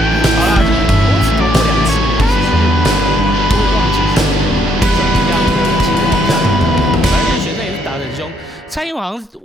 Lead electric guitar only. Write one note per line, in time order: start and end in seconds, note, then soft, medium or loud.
0.00 0.24 G5 medium
0.26 0.58 G5 loud
0.60 1.40 E5 loud
1.40 1.85 D5 medium
1.89 2.22 C#5 medium
2.21 4.13 B4 medium
4.83 6.93 B4 medium
7.04 7.31 B4 medium